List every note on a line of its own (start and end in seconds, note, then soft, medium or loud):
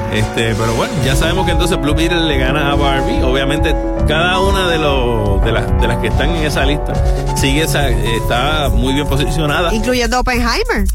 0.00 0.93 A1 medium
0.00 0.99 A2 medium
0.00 0.09 F#4 medium
0.00 0.35 C#5 medium
0.00 0.60 A5 medium
0.09 0.29 F#4 medium
0.22 0.42 F#5 medium
0.35 0.55 C#5 medium
0.47 0.67 F#4 medium
0.60 0.80 A5 medium
0.72 0.92 C#5 medium
0.84 0.97 F#4 medium
0.97 2.43 C#2 medium
0.97 1.18 C#5 medium
1.10 1.30 E4 medium
1.23 1.43 G#2 medium
1.37 1.56 G#5 loud
1.49 1.68 C#5 medium
1.61 1.81 E4 medium
1.73 1.93 E5 medium
1.86 2.05 C#5 medium
1.98 2.18 E4 medium
2.10 2.29 G#5 medium
2.23 2.42 C#5 medium
2.35 2.47 E4 medium
2.48 3.92 E2 medium
2.48 2.67 C#5 medium
2.60 2.80 E4 medium
2.72 2.92 E3 medium
2.84 3.04 G#5 loud
2.98 3.17 C#5 medium
3.10 3.30 E4 medium
3.23 3.42 E5 medium
3.34 3.53 C#5 medium
3.46 3.66 E4 medium
3.59 3.79 G#5 medium
3.71 3.91 C#5 medium
3.84 3.96 E4 medium
3.97 5.39 D2 medium
3.97 4.16 D5 medium
4.10 4.29 F#4 medium
4.22 4.41 D3 medium
4.34 4.53 B5 loud
4.46 4.65 D5 medium
4.58 4.78 F#4 medium
4.71 4.90 F#5 medium
4.83 5.02 D5 medium
4.95 5.14 F#4 medium
5.06 5.26 B5 medium
5.19 5.38 D5 medium
5.31 5.43 F#4 medium
5.42 6.88 B1 medium
5.42 5.62 D5 medium
5.55 5.75 F#4 medium
5.68 5.87 F#2 medium
5.79 5.99 A5 loud
5.93 6.12 D5 medium
6.05 6.25 F#4 medium
6.17 6.37 F#5 medium
6.29 6.49 D5 medium
6.42 6.62 F#4 medium
6.55 6.75 A5 medium
6.67 6.87 D5 medium
6.79 6.92 F#4 medium
6.92 7.65 C#2 medium
6.92 7.12 C#5 medium
7.05 7.25 F#4 medium
7.17 7.37 C#3 medium
7.29 7.49 A5 loud
7.42 7.62 C#5 medium
7.55 7.67 F#4 medium
7.67 8.44 C#2 medium
7.67 7.88 C#5 medium
7.79 8.00 F4 medium
7.93 8.14 G#2 medium
8.06 8.27 B5 medium
8.19 8.41 C#5 medium
8.33 8.46 F4 medium
8.47 9.93 F#2 medium
8.47 8.68 C#5 medium
8.59 8.81 F#4 medium
8.73 8.95 C#3 medium
8.86 9.08 A5 medium
9.00 9.22 C#5 medium
9.14 9.35 F#4 medium
9.26 9.48 F#5 medium
9.40 9.61 C#5 medium
9.53 9.75 F#4 medium
9.66 9.88 A5 medium
9.81 9.93 C#5 medium